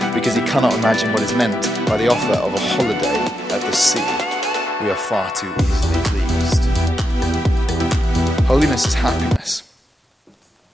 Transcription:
Already playing: G3 E4 B4, riser
0.00 G3 B3 E4 G4 E5 F#5 G5, snare, closed hi-hat
0.13 F#5, closed hi-hat
0.24 E5, open hi-hat
0.35 G3 B3 E4 G4 E5 G5, closed hi-hat
0.47 closed hi-hat
0.59 B3 E4 G4 E5 F#5, closed hi-hat
0.71 snare, open hi-hat
0.82 G3 B3 E4 G4 D5, closed hi-hat
0.94 B3 E4 G4 E5 G5, snare, closed hi-hat
1.06 closed hi-hat
1.17 G3 B3 E4 G4, open hi-hat
1.29 B3 E4 G4 E5 G5, snare, closed hi-hat
1.40 closed hi-hat
1.52 G3 B3 E4 G4, closed hi-hat
1.64 B3 E4 G4 E5 F#5, cross-stick, snare, open hi-hat
1.75 closed hi-hat
1.87 D3 F#3 A3 B3 D4 F#4 D5 F#5, kick, snare, closed hi-hat
1.99 closed hi-hat
2.10 A5, snare, open hi-hat
2.21 D3 A3 B3 D4 F#4 A4 D5 F#5, closed hi-hat
2.34 kick, snare, closed hi-hat
2.45 B3 F#4 A4 D5 E5, closed hi-hat
2.57 snare, open hi-hat
2.68 D3 A3 B3 D4 F#4 F#5, closed hi-hat
2.79 D3 A3 B3 D4 F#4 F#5, kick, snare, closed hi-hat
2.92 closed hi-hat
3.03 A5, snare, open hi-hat
3.14 D3 A3 B3 D4 F#4 A4 D5 F#5, closed hi-hat
3.27 kick, snare, closed hi-hat
3.38 B3 F#4 A4 D5 E5, closed hi-hat
3.50 snare, open hi-hat
3.61 D3 A3 B3 D4 F#4 F#5, closed hi-hat
3.72 D3 A3 B3 D4 F#4 A4 C#5 D5 F#5, kick, snare, closed hi-hat
3.85 snare, closed hi-hat
3.96 A5, snare, open hi-hat
4.07 D3 A3 B3 D4 F#4 A4 D5 F#5, snare, closed hi-hat
4.19 D3 A3 B3 D4 F#4 D5 F#5, kick, snare, closed hi-hat
4.31 snare, closed hi-hat
4.43 A5, snare, open hi-hat
4.54 D3 A3 B3 D4 F#4 A4 D5 F#5, snare, closed hi-hat
4.66 D3 A3 B3 D4 F#4
4.89 D3 A3 B3 D4 F#4
5.12 D3 A3 B3 D4 F#4
5.35 D3 A3 B3 D4 F#4
5.59 E3 B3 E4 G4 E5 G5, kick, closed hi-hat, crash, sub drop
5.71 closed hi-hat
5.82 E2, open hi-hat
5.94 B3 E4 G4 E5 G5, closed hi-hat
6.06 kick, clap, closed hi-hat
6.17 B3 E4 G4 E5 F#5, closed hi-hat
6.29 E2, open hi-hat
6.41 closed hi-hat
6.52 E4 G4 G5, kick, closed hi-hat
6.64 E1, closed hi-hat
6.75 E2, open hi-hat
6.87 closed hi-hat
6.99 B3 E4 G4 E5 G5, kick, clap, closed hi-hat
7.10 closed hi-hat
7.22 E2, cross-stick, open hi-hat
7.34 B3 E4 G4 E5 G5, closed hi-hat
7.45 B3 E4 G4 E5, kick, closed hi-hat
7.57 closed hi-hat
7.69 E2, cross-stick, open hi-hat
7.80 B3 E4 G4 E5 G5, closed hi-hat
7.92 kick, clap, closed hi-hat
8.03 B3 E4 G4 E5 F#5, closed hi-hat
8.15 E2, open hi-hat
8.27 closed hi-hat
8.38 B3 E4 G4 E5 G5, kick, closed hi-hat
8.50 E1, closed hi-hat
8.62 E2, open hi-hat
8.73 closed hi-hat
8.85 B3 E4 G4 E5 G5, kick, clap, closed hi-hat
8.96 closed hi-hat
9.08 E2, cross-stick, open hi-hat
9.20 B3 E4 G4 E5 G5, closed hi-hat
9.31 D3 B3 F#4 A4 D5 F#5, kick, closed hi-hat

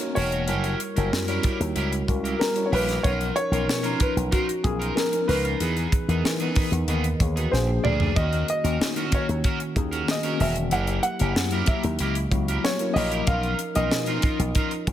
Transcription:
Already playing: A#4
0.00 A#3 D#4 F#4 C#5, muted clean electric guitar stroke, closed hi-hat
0.15 E1 C#4 F#4 A#4 C#5, open hi-hat
0.32 C#4 F#4 A#4, closed hi-hat
0.48 F#1 G3 E4 F#4 G4 A#4, closed hi-hat
0.64 closed hi-hat
0.80 muted clean electric guitar stroke, closed hi-hat
0.96 F#1 G3 E4 F#4 G4 A#4, closed hi-hat
1.12 F#2, muted clean electric guitar stroke, snare
1.27 G3 E4 F#4 G4 A#4 C#5, closed hi-hat
1.43 E4 G4 A#4, kick, closed hi-hat
1.60 D#2, muted clean electric guitar stroke, closed hi-hat
1.76 C#2 E4 G4 A#4, closed hi-hat
1.92 muted clean electric guitar stroke, closed hi-hat
2.07 C#2 G3 E4 F#4 A#4, muted clean electric guitar stroke, kick, closed hi-hat
2.24 E4 G4 A#4, closed hi-hat
2.39 A#4, muted clean electric guitar stroke, snare
2.55 G3 E4 F#4 C#5, muted clean electric guitar stroke, closed hi-hat
2.66 C#5
2.72 A#1 E4 G4 A#4 B4, open hi-hat
2.88 E4 G4 A#4, snare, closed hi-hat
3.03 B1 F3 C#4 D#4 F4 A#4 C#5, kick, closed hi-hat
3.21 closed hi-hat
3.36 C#5, muted clean electric guitar stroke, closed hi-hat
3.51 B1 F3 C#4 D#4 F4 A#4, closed hi-hat
3.68 B2, muted clean electric guitar stroke, snare
3.83 F3 C#4 D#4 F4 A#4 A#5, closed hi-hat
3.99 D#4 F4 A#4 B4, kick, closed hi-hat
4.16 B1, muted clean electric guitar stroke, closed hi-hat
4.31 D#4 F4 F#4 A#4, kick, closed hi-hat
4.48 muted clean electric guitar stroke, closed hi-hat
4.64 B1 F3 C#4 D#4 G#4 A#4, muted clean electric guitar stroke, kick, closed hi-hat
4.79 D#4 F4 A#4, closed hi-hat
4.96 A#4, muted clean electric guitar stroke, snare
5.12 F3 C#4 D#4 A#4, muted clean electric guitar stroke, closed hi-hat
5.28 C#2 D#4 F4 A#4 B4, snare, open hi-hat
5.45 D#4 F4 A#4, closed hi-hat
5.60 E2 E3 B3 D#4 G#4, closed hi-hat
5.77 closed hi-hat
5.92 muted clean electric guitar stroke, kick, closed hi-hat
6.08 E2 E3 B3 D#4 G#4 A#4, closed hi-hat
6.24 E3, muted clean electric guitar stroke, snare
6.40 E3 B3 D#4 G#4 B4, closed hi-hat
6.55 B3 D#4 G#4, kick, open hi-hat
6.71 E2, muted clean electric guitar stroke, closed hi-hat
6.87 D#2 B3 D#4 G#4 A#4 D#5, closed hi-hat
7.04 muted clean electric guitar stroke, closed hi-hat
7.20 D#2 G#4 C#5, muted clean electric guitar stroke, kick, closed hi-hat
7.36 B3 D#4 F#4 G#4 B4, closed hi-hat
7.51 A#1 F3 A#3 D4 G#4 C5, muted clean electric guitar stroke, snare
7.67 F3 A#3 D4 G#4, muted clean electric guitar stroke
7.84 D2 A#3 D4 G#4 D5, mid tom
8.00 A#3 D4 G#4, floor tom
8.16 D#2 D#3 A#3 C#4 F#4 A#4 D#5, kick, closed hi-hat
8.33 closed hi-hat
8.48 D#5, muted clean electric guitar stroke, closed hi-hat
8.64 D#2 D#3 A#3 C#4 F#4 A#4, closed hi-hat
8.80 D#3, muted clean electric guitar stroke, snare
8.96 D#3 A#3 C#4 E4 F#4 A#4, closed hi-hat
9.04 F#4
9.12 C#4 F#4 A#4 C#5, kick, closed hi-hat
9.29 D#2, closed hi-hat
9.44 C#4 F#4 A#4, kick, closed hi-hat
9.60 muted clean electric guitar stroke, closed hi-hat
9.76 D#2 D#3 A#3 C#4 G#4, muted clean electric guitar stroke, kick, closed hi-hat
9.91 C#4 F#4 A#4, closed hi-hat
10.08 D#5, muted clean electric guitar stroke, snare
10.23 D#3 A#3 C#4 F#4 A#4, closed hi-hat
10.39 E1 C#4 F#4 A#4 E5, open hi-hat
10.56 muted clean electric guitar stroke, closed hi-hat
10.71 F#1 F#3 A#3 E4 G4 A#4 F#5, closed hi-hat
10.87 closed hi-hat
11.03 F#5, muted clean electric guitar stroke, closed hi-hat
11.19 F#1 F#3 A#3 E4 G4 A#4, closed hi-hat
11.36 F#2, snare
11.51 F#3 A#3 E4 G4 A#4, closed hi-hat
11.66 E4 G4 A#4 E5, kick, closed hi-hat
11.83 D#2, muted clean electric guitar stroke, closed hi-hat
11.99 C#2 E4 G4 A#4, closed hi-hat
12.15 muted clean electric guitar stroke, closed hi-hat
12.30 C#2 F#3 A#3 E4 F#4, muted clean electric guitar stroke, kick, closed hi-hat
12.48 E4 G4 A#4, closed hi-hat
12.64 C#5, muted clean electric guitar stroke, snare
12.79 F#3 A#3 E4 A#4, muted clean electric guitar stroke, closed hi-hat
12.94 A#1 E4 G4 A#4 D#5, open hi-hat
13.12 E4 G4 A#4, closed hi-hat
13.26 B1 F3 C#4 D#4 F4 A#4 F5, kick, closed hi-hat
13.43 closed hi-hat
13.59 muted clean electric guitar stroke, closed hi-hat
13.75 B1 F3 C#4 D#4 F4 A#4 D#5, closed hi-hat
13.91 B2, muted clean electric guitar stroke, snare
14.06 F3 C#4 D#4 F4 A#4, closed hi-hat
14.22 D#4 F4 A#4, kick, closed hi-hat
14.39 B1, muted clean electric guitar stroke, closed hi-hat
14.55 D#4 F4 A#4, kick, closed hi-hat
14.71 muted clean electric guitar stroke, closed hi-hat
14.87 B1 F3 C#4 D#4 F4, muted clean electric guitar stroke, kick, closed hi-hat

